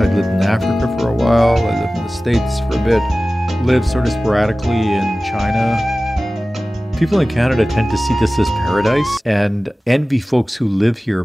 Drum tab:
HH |xxxxxxxx|xxxxxxxx|xxxxxxxx|xxxxxxxx|
SD |--r--r--|r---r-r-|--r--r--|r---r-r-|
BD |o--oo--o|o--oo--o|o--oo--o|o--oo--o|

HH |xxxxxxxx|xxxxxxxx|
SD |--r--r--|r---r-r-|
BD |o--oo--o|o--oo--o|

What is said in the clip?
I'd lived in Africa for a while. I lived in the States for a bit. Lived sort of sporadically in China. People in Canada tend to see this as paradise and envy folks who live here,